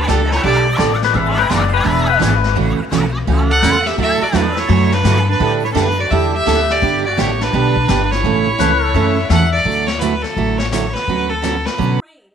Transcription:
Already playing: D4
0.08 C#2 D3 G3 D4 G4 A4, snare, hi-hat pedal
0.32 E4 C#5, snare
0.44 B1 D3 G3 D4 G4 A4 D5, brush sweep, kick
0.78 A1 D3 G3 D4 G4 A4 D5, snare, hi-hat pedal
1.03 B4, snare
1.14 G#1 E3 B3 D4 G#4 E5, brush sweep, kick
1.39 B4
1.50 F#1 E3 B3 D4 G#4 D5, snare, hi-hat pedal
1.74 B4
1.84 E1 E3 B3 D4 G#4 E5, brush sweep, kick
2.10 B4
2.19 G#1 E3 B3 D4 G#4 B4, snare, hi-hat pedal
2.44 snare
2.56 A1 C#3 E3 A3 C#4 F#4, brush sweep, kick
2.79 muted upright bass stroke
2.92 B1 C#3 E3 A3 C#4 F#4, snare, hi-hat pedal
3.27 C#2 C#3 E3 A3 C#4 F#4, brush sweep, kick
3.50 A4 F#5
3.62 E2 C#3 E3 A3 C#4 F#4, snare, hi-hat pedal
3.86 G4 E5, snare
3.98 D2 D3 F#3 A3 E4 F#4 A4 E5, brush sweep, kick
4.21 F#4 D5, muted upright bass stroke
4.32 E2 D3 F#3 A3 D4 E4 F#4 B4, snare, hi-hat pedal
4.56 E4 C#5, snare
4.68 F#2 D3 F#3 A3 E4 F#4, brush sweep, kick
4.92 D4 B4, snare
5.04 G2 D3 F#3 A3 E4 F#4, snare, hi-hat pedal
5.28 D4 B4
5.39 A2 D3 G3 D4 E4 A4, brush sweep, kick
5.64 E4 C#5
5.72 F#2 D3 G3 C#4 D4 E4 A4
5.76 D4 B4, snare, hi-hat pedal
5.99 F#4 D5
6.11 E2 D3 G3 D4 E4 G4 A4 E5, brush sweep, kick
6.34 G4 E5
6.45 D2 D3 G3 D4 E4 A4, snare, hi-hat pedal
6.70 G4 D5, snare
6.82 G1 D3 G3 B3 D4 G4, brush sweep, kick
7.06 F#4 D5
7.17 A1 D3 G3 B3 D4 G4 C#5, snare, hi-hat pedal
7.40 D4 B4, snare
7.53 B1 D3 G3 B3 D4 G4, brush sweep, kick
7.76 kick
7.88 G1 D3 G3 B3 D4 G4, snare, hi-hat pedal
8.12 E4 C#5, snare
8.24 A1 C#3 E3 A3 C#4 A4, brush sweep, kick
8.58 C#2 C#3 E3 A3 C#4 A4 B4, snare, hi-hat pedal
8.83 A4
8.94 F#2 C#3 E3 A3 C#4 A4 E5, brush sweep, kick
9.30 E2 C#3 E3 A3 C#4 A4 E5 F#5, snare, hi-hat pedal
9.52 D5
9.65 D2 D3 F#3 A3 E4 F#4, brush sweep, kick
9.87 C#5, snare
9.99 D3 F#3 A3 E4 F#4 B4, snare, hi-hat pedal
10.22 A4, snare
10.37 A1 D3 F#3 A3 E4 F#4, brush sweep, kick
10.58 C#5, snare
10.70 D3 F#3 A3 E4 C#5, snare, hi-hat pedal
10.75 F#4
10.93 B4, snare
11.08 D2 D3 F#3 B3 C#4 F#4, brush sweep, kick
11.29 A4
11.42 D3 F#3 B3 C#4 F#4, snare, hi-hat pedal
11.66 B4, snare
11.78 B2 D3 F#3 B3 C#4 F#4, brush sweep, kick

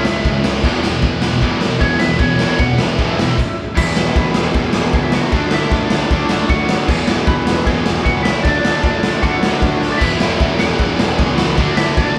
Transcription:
Already playing: C#2 C#3 G#3 C#4 E4 E5
0.05 C#3 G#3, snare
0.24 C#2 C#3 G#3, kick, ride
0.44 C#2 C#3 G#3, snare
0.62 E1 E2 B2 E3 G#3 B3 E4, kick, crash
0.83 E2 B2, snare
1.02 E1 E2 B2, kick, ride
1.22 E1 E2 B2, snare
1.41 E1 E2 B2 E3, kick, ride
1.60 E1 E2 B2, snare
1.80 E1 E2 B2 E3 C#5, kick, ride
1.99 E2 B2 E5, snare
2.19 E1 E2 B2 E3 G#3 B3 C#5, kick, ride
2.23 E4
2.39 E2 B2 E3, snare
2.58 E1 E2 B2 F#5, kick, ride
2.77 E1 E2 B2 E5, snare
2.98 E1 E2 B2 E3, kick, ride
3.19 E2 B2, snare
3.38 kick, crash
3.76 E1 E2 B2 E3 E4 E5, kick, crash
3.96 E1, snare
4.16 D2, kick, ride
4.34 E1 G#4, snare
4.38 G#5
4.54 E1 E2 B2 E3, kick, ride
4.73 E1 G#4 G#5, snare
4.93 C#2 G#4 G#5, kick, ride
5.03 E5
5.12 F#4 F#5, snare
5.32 D2 D3 A3 D4, kick, ride
5.51 D2 E4 E5, snare
5.71 B2 D4 D5, kick, ride
5.90 D2, snare
6.10 D2 D3 A3, kick, ride
6.15 D4
6.28 D2, snare
6.48 D2 F#4 F#5, kick, ride
6.69 snare
6.87 E1 E2 B2 G#4 G#5, kick, crash
6.91 E3
7.07 E1, snare
7.26 D2 B4 B5, kick, ride
7.45 E1, snare
7.66 E1 E2 B2 G#4 G#5, kick, ride
7.70 E3
7.86 E1, snare
8.03 C#2 F#4 F#5, kick, ride
8.23 E4 E5, snare
8.43 D2 D3 A3 D4 D5, kick, ride
8.48 D4
8.62 D2, snare
8.82 B2 D4 D5, kick, ride
9.01 D2, snare
9.22 D2 D3 A3 F#4 F#5, kick, ride
9.26 D4
9.41 D2, snare
9.61 D2, kick, ride
9.82 snare
9.92 D5
9.98 E1 E2 E3 G#3 B3 E4 E5, kick, crash
10.02 B2 E3 E4
10.20 E1, snare
10.40 D2, kick, ride
10.58 E1 G#4 G#5, snare
10.78 E1 E2 B2 E3, kick, ride
10.98 E1, snare
11.17 C#2 G#4 G#5, kick, ride
11.37 F#4 F#5, snare
11.57 D2 D3 A3 D4 F#4, kick, ride
11.76 D2 E4 E5, snare
11.96 B2 D4 D5, kick, ride

